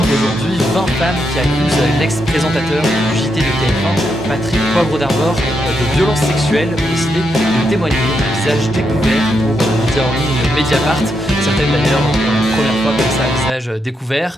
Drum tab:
CC |x---------------|----------------|----------------|----------------|
HH |----o---o---o---|o---o---o---o---|o---o---o---o---|o---o---o-------|
SD |----o-------o---|----o-------o---|----o----o--o---|----o-------o---|
T2 |----------------|----------------|----------------|--------------o-|
FT |----------------|----------------|----------------|---------------o|
BD |o-----o---o-----|o-------o-o-----|o-----o---o-----|o-------o-o-----|

CC |----------------|----------------|
HH |o---o---o---o---|o---o---o---o---|
SD |----o----o--o---|----o----o--o---|
T2 |----------------|----------------|
FT |----------------|----------------|
BD |o-----o---o-----|o-o---o---------|